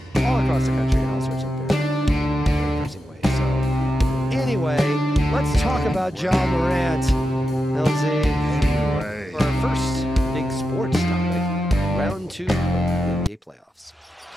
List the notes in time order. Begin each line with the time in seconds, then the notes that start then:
0.15 C2 C3, snare, open hi-hat
0.53 open hi-hat
0.92 kick, open hi-hat
1.31 open hi-hat
1.69 D3 D4, snare, open hi-hat
2.07 D2 D3, kick, open hi-hat
2.46 D2 D3, kick, open hi-hat
2.85 muted overdriven electric guitar stroke, muted fingered electric bass stroke, open hi-hat
3.23 C2 C3, snare, open hi-hat
3.63 open hi-hat
4.00 kick, open hi-hat
4.39 open hi-hat
4.78 D3 D4, snare, open hi-hat
5.16 D2 D3, kick, open hi-hat
5.54 D2 D3, kick, open hi-hat
5.93 muted fingered electric bass stroke, muted overdriven electric guitar stroke, open hi-hat
6.31 C2 C3, snare, open hi-hat
6.71 open hi-hat
7.08 kick, open hi-hat
7.48 open hi-hat
7.85 D3 D4, snare, open hi-hat
8.23 D2 D3, kick, open hi-hat
8.62 D2 D3, kick, open hi-hat
9.00 muted fingered electric bass stroke, muted overdriven electric guitar stroke, open hi-hat
9.40 C2 C3, snare, open hi-hat
9.79 open hi-hat
10.16 kick, open hi-hat
10.56 open hi-hat
10.92 F2 F3, snare, open hi-hat
11.32 open hi-hat
11.71 G1 G2, kick, open hi-hat
12.10 muted fingered electric bass stroke, muted overdriven electric guitar stroke, open hi-hat
12.48 F1 F2, snare, open hi-hat
12.88 open hi-hat